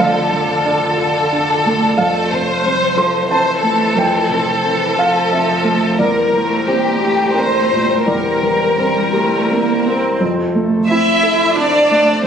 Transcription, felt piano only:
Already playing: A3
0.00 F2 F5
0.33 F3
0.66 D4 D5
0.98 A4
1.32 D4
1.66 A3
1.97 F2 F5
2.32 C3
2.64 C4
2.97 A4 C6
3.29 C4 A5
3.63 A3
3.95 F2 G5
4.29 C3
4.64 C4
4.97 A4 F5
5.31 C4 E5
5.64 A3
5.99 E2 D5
6.33 E3
6.67 C4 C5
7.01 G4
7.34 C4 A#4
7.71 A#2
8.06 E2 D5
8.43 E3
8.78 C4 C5
9.12 G4
9.49 C4
9.86 A#3
10.20 F2
10.55 A3
10.89 C4
11.23 A4
11.56 C4
11.91 A3
12.23 F2

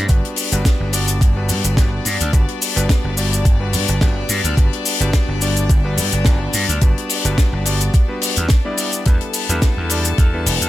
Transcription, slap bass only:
0.09 G1
0.52 G1
0.80 G1
1.21 G1
1.49 G2
1.64 G1
1.77 G1
2.05 G2
2.21 D2
2.33 G1
2.76 G1
3.04 G1
3.45 G1
3.73 G2
3.88 G1
4.01 G1
4.29 G2
4.44 D2
4.57 G1
5.00 G1
5.28 G1
5.70 G1
5.97 G2
6.12 G1
6.26 G1
6.54 G2
6.69 D2
6.82 G1
7.25 G1
7.53 G1
8.37 E2
9.06 E2
9.49 E2
9.77 E2
10.18 E2
10.46 E1
10.61 E2

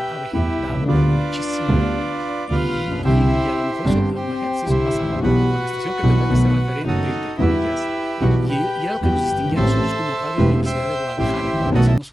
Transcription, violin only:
Already playing: G4
0.34 E4
0.88 D4
2.50 F4
3.06 E4
3.86 D4
4.15 C4
4.67 E4
5.23 F#4
6.85 D#4
7.40 E4
8.21 F#4
8.48 G4
9.02 G4
9.58 A4
10.39 B4
10.67 C5
11.21 E4
11.75 F#4
11.87 E4

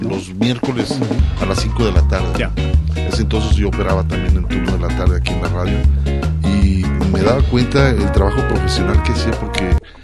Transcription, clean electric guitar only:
1.42 A#3 C#4 F#4
1.79 A#3 C#4 F#4
1.95 muted clean electric guitar stroke
2.19 A#3 C#4 F#4
2.57 A#3 C#4 F#4
2.96 A#3 D#4 F#4
3.34 A#3 D#4 F#4
3.73 A#3 D#4 F#4
4.12 A#3 D#4 F#4
4.50 B3 D#4 G#4
4.89 B3 D#4 G#4
5.05 muted clean electric guitar stroke
5.27 B3 D#4 G#4
5.66 B3 D#4 G#4
6.06 G#3 C#4 F4
6.44 G#3 C#4 F4
6.63 muted clean electric guitar stroke
6.83 G#3 C#4 F4
7.21 G#3 C#4 F4
7.59 A#3 C#4 F#4
7.98 A#3 C#4 F#4
8.37 A#3 C#4 F#4
8.76 A#3 C#4 F#4
9.15 A#3 D#4 F#4
9.55 A#3 D#4 F#4
9.71 muted clean electric guitar stroke

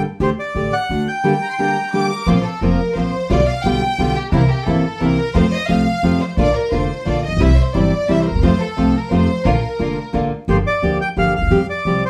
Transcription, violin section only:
1.41 A#5
1.49 C6
1.58 A#5
1.92 D6
2.09 A#4
2.27 C5
2.44 A4
2.61 A#4
2.95 C5
3.29 D5
3.46 F5
3.63 G5
4.15 G4
4.32 A#4
4.49 G4
4.66 A4
5.01 A#4
5.35 C5
5.52 D#5
5.69 F5
6.20 C5
6.38 D5
6.55 A#4
6.73 C5
7.07 D5
7.24 D#5
7.40 E5
7.58 C5
7.75 D5
8.09 E5
8.21 C5
8.26 A#4
8.43 C5
8.61 A4
8.95 A#4
9.11 C5
9.45 A#4

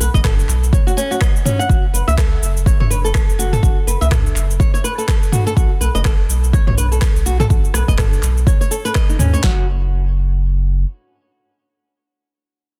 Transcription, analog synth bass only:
0.00 B1
0.14 F#1
0.49 B1
1.69 F#1
1.94 F#1
2.08 C#2
2.42 F#1
2.80 F#1
3.29 F#1
3.63 F#1
3.87 F#1
4.01 C#2
4.36 F#1
5.57 B1
5.81 B1
5.95 F#1
6.29 B1
6.67 B1
7.16 B1
7.50 B1
7.74 B1
7.88 F#1
8.23 B1
9.19 D#2
9.44 F#1

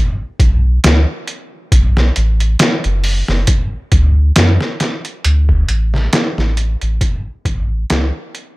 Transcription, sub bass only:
0.40 B1
0.84 D2
1.72 B1
2.17 A1
2.85 F#1
3.29 F#1
3.92 D2
4.37 F#2
5.25 D2
5.69 A1
6.38 A1
6.82 A1
7.46 A1
7.91 C#2

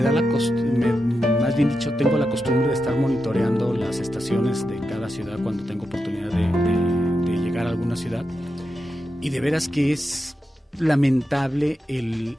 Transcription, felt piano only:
0.06 A#4
0.84 A4
1.23 D5
2.06 C5
2.47 A#4
3.35 A4
4.31 G4
6.54 F4

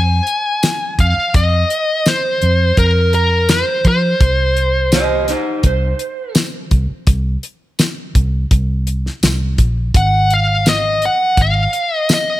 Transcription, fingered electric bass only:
Already playing: F2
0.99 F2
1.17 muted fingered electric bass stroke
1.35 F2
2.43 F2
2.77 F2
3.85 F3
4.21 C2
5.64 C2
6.72 C2
6.91 muted fingered electric bass stroke
7.07 C2
8.15 C2
8.51 C2
9.23 C2
9.59 A#1
9.95 G#1
11.38 G#1

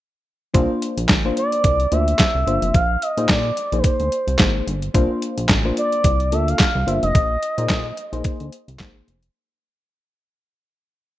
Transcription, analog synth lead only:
1.38 D5
1.93 E5
2.75 F5
3.03 D#5
3.30 D5
3.78 B4
3.85 C5
5.78 D5
6.34 E5
6.49 F5
6.88 E5
7.03 D#5

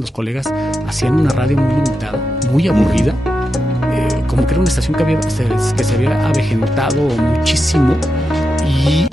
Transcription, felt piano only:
0.46 D#4
1.02 F#4
1.30 C#4
1.57 D#4
2.14 C#4
2.69 D#4
3.26 F#4
3.54 C#4
3.82 D#4
4.38 C#4
4.94 D#4
5.50 F#4
5.78 C#4
6.06 D#4
6.62 C#4
7.18 D#4
7.74 F#4
8.02 C#4
8.30 D#4
8.86 C#4

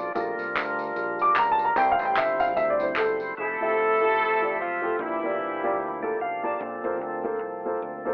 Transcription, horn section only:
3.39 A3 C4 E4 A4
4.59 F3 A3 C4 F4
5.00 E3 G3 E4

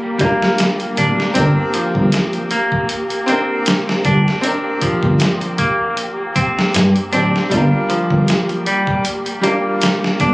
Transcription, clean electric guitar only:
0.21 A#3
0.98 D4
1.75 F3
2.51 A#3
3.29 C4
4.05 D4
4.82 F3
5.59 A#3
6.36 C4
7.13 D4
7.90 F3
8.67 G3
9.43 A#3
10.21 D4

